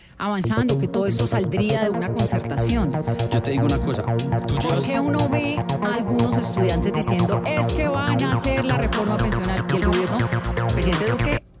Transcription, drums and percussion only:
0.44 kick
0.69 open hi-hat
0.94 kick
1.19 open hi-hat
1.44 kick
1.69 open hi-hat
1.94 kick
2.19 open hi-hat
2.44 kick
2.69 open hi-hat
2.94 kick
3.19 open hi-hat
3.44 kick
3.69 open hi-hat
3.94 kick
4.19 open hi-hat
4.44 kick
4.69 open hi-hat
4.94 kick
5.19 open hi-hat
5.44 kick
5.69 open hi-hat
5.94 kick
6.19 open hi-hat
6.44 kick
6.69 open hi-hat
6.94 kick
7.19 open hi-hat
7.44 kick
7.69 open hi-hat
7.94 kick
8.19 open hi-hat
8.44 kick, closed hi-hat
8.57 closed hi-hat
8.69 open hi-hat
8.82 closed hi-hat
8.94 kick, clap, closed hi-hat
9.07 closed hi-hat
9.19 open hi-hat
9.32 cross-stick, closed hi-hat
9.44 kick, closed hi-hat
9.57 closed hi-hat
9.69 open hi-hat
9.82 closed hi-hat
9.94 kick, clap, closed hi-hat
10.07 closed hi-hat
10.19 open hi-hat
10.32 closed hi-hat
10.44 kick, closed hi-hat
10.57 cross-stick, closed hi-hat
10.69 open hi-hat
10.82 closed hi-hat
10.94 kick, clap, closed hi-hat
11.07 closed hi-hat
11.19 open hi-hat
11.32 cross-stick, closed hi-hat

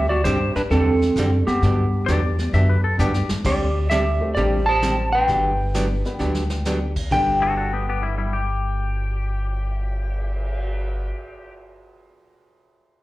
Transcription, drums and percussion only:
0.25 snare, hi-hat pedal
0.56 snare
0.71 brush sweep, snare
1.02 snare
1.16 snare, hi-hat pedal
1.47 snare
1.62 brush sweep, snare
2.08 snare, hi-hat pedal
2.38 snare
2.53 brush sweep, snare
2.99 hi-hat pedal
3.14 snare
3.29 snare
3.45 brush sweep, kick, snare, crash
3.90 snare, hi-hat pedal
4.36 brush sweep, snare
4.82 snare, hi-hat pedal
5.28 brush sweep, snare
5.74 snare, hi-hat pedal
6.05 snare
6.20 snare
6.35 snare
6.50 snare
6.65 snare, hi-hat pedal
6.96 kick, crash
7.11 kick, crash
7.43 cymbal swell

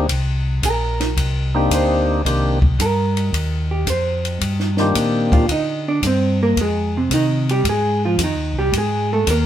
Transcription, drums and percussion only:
0.09 kick, ride
0.63 kick, hi-hat pedal, ride
1.00 snare, ride
1.17 kick, ride
1.71 kick, hi-hat pedal, ride
2.25 kick, ride
2.62 kick
2.79 kick, hi-hat pedal, ride
3.17 ride
3.33 kick, ride
3.87 kick, hi-hat pedal, ride
4.25 ride
4.41 kick, ride
4.60 snare
4.77 snare
4.95 kick, hi-hat pedal, ride
5.32 kick, ride
5.49 kick, ride
6.03 kick, hi-hat pedal, ride
6.57 kick, ride
7.11 kick, hi-hat pedal, ride
7.49 ride
7.65 kick, ride
8.18 kick, hi-hat pedal, ride
8.73 kick, ride
9.27 kick, hi-hat pedal, ride

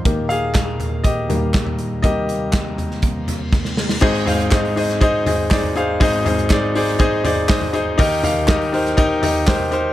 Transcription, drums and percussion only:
0.05 kick, closed hi-hat
0.30 closed hi-hat
0.55 kick, snare, clap, closed hi-hat
0.80 closed hi-hat, floor tom
1.04 kick, closed hi-hat
1.30 closed hi-hat, floor tom
1.54 kick, snare, clap, closed hi-hat
1.67 floor tom
1.79 closed hi-hat
2.04 kick, closed hi-hat
2.29 closed hi-hat
2.53 kick, snare, clap, closed hi-hat
2.78 closed hi-hat, floor tom
2.91 snare
3.02 kick, closed hi-hat
3.28 closed hi-hat, floor tom
3.52 kick, snare
3.65 snare
3.77 snare
3.89 snare
4.02 kick, crash
4.15 open hi-hat
4.27 floor tom, hi-hat pedal, open hi-hat
4.39 hi-hat pedal
4.52 kick, snare, clap, hi-hat pedal, open hi-hat
4.65 open hi-hat
4.77 hi-hat pedal, open hi-hat
4.89 snare, hi-hat pedal
5.01 kick, hi-hat pedal, open hi-hat
5.26 floor tom, hi-hat pedal, open hi-hat
5.51 kick, snare, clap, hi-hat pedal, open hi-hat
5.63 floor tom
5.76 hi-hat pedal, open hi-hat
6.01 kick, hi-hat pedal, open hi-hat
6.13 open hi-hat
6.26 floor tom, hi-hat pedal, open hi-hat
6.38 hi-hat pedal
6.50 kick, snare, clap, hi-hat pedal, open hi-hat
6.75 hi-hat pedal, open hi-hat
6.87 snare
6.99 kick, hi-hat pedal, open hi-hat
7.25 floor tom, hi-hat pedal, open hi-hat
7.49 kick, snare, clap, hi-hat pedal, open hi-hat
7.61 floor tom
7.74 hi-hat pedal, open hi-hat
7.98 kick, hi-hat pedal, open hi-hat
8.24 floor tom, hi-hat pedal, open hi-hat
8.48 kick, snare, clap, hi-hat pedal, open hi-hat
8.61 open hi-hat
8.73 hi-hat pedal, open hi-hat
8.86 snare, hi-hat pedal
8.97 kick, hi-hat pedal, open hi-hat
9.23 floor tom, hi-hat pedal, open hi-hat
9.48 kick, snare, clap, hi-hat pedal, open hi-hat
9.60 floor tom
9.72 hi-hat pedal, open hi-hat

